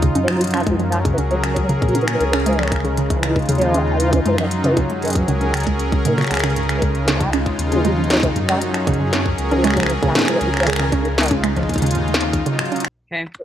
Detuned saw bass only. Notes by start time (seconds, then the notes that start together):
Already playing: D#2
0.15 F#2
1.18 C#2
1.82 A#2
2.20 C#2
3.49 D#2
4.26 F#2
5.28 C#2
5.54 C#2
6.05 A#2
6.31 C#2
7.59 D#2
8.36 F#2
9.38 C#2
10.03 A#2
10.41 C#2
11.69 D#2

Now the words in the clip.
Then we have these thoughts that this shouldn't be the way this is. And we feel a little bit of a closed feeling, like we want to be closed off to people who do that. So we close ourselves off. So we're doing exactly what we don't want to be a part of. Okay.